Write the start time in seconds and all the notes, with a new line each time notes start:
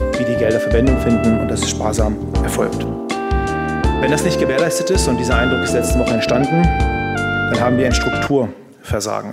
Already playing: A3 C4 D4 G4 C5
0.13 D5, muted fingered electric bass stroke, cross-stick, closed hi-hat
0.36 F1
0.51 closed hi-hat
0.71 F1, kick, closed hi-hat
0.84 E1 A#3 D4 E4 G4 D#5 E5, kick, closed hi-hat
1.10 closed hi-hat
1.24 closed hi-hat
1.62 cross-stick, closed hi-hat
1.99 muted fingered electric bass stroke, kick, closed hi-hat
2.21 E1
2.33 A1 A#3 C#4 E4 G4, kick, closed hi-hat
2.72 A1, closed hi-hat
3.10 G4, cross-stick, closed hi-hat
3.31 G1, kick
3.47 D#2, closed hi-hat
3.68 closed hi-hat
3.81 D2 C4 E4 F4 A4, kick, closed hi-hat
4.07 cross-stick
4.20 C5, closed hi-hat
4.58 cross-stick, closed hi-hat
4.93 E2 A4, kick, closed hi-hat
5.31 F2 C4 D4 F4 A4 F5, kick, closed hi-hat
5.69 E2 E5, closed hi-hat
5.90 kick
6.06 muted fingered electric bass stroke, cross-stick, closed hi-hat
6.27 D2
6.41 G5, closed hi-hat
6.64 G#1, kick, closed hi-hat
6.79 G1 A#3 D4 F4 A4, kick, closed hi-hat
7.15 F5, closed hi-hat
7.54 D5, cross-stick, closed hi-hat
7.91 F5, muted fingered electric bass stroke, kick, closed hi-hat
8.13 G1 F3 D4, cross-stick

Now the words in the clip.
wie die Gelder Verwendung finden und dass es sparsam erfolgt. Wenn das nicht gewährleistet ist, und dieser Eindruck ist letzte Woche entstanden, dann haben wir ein Strukturversagen.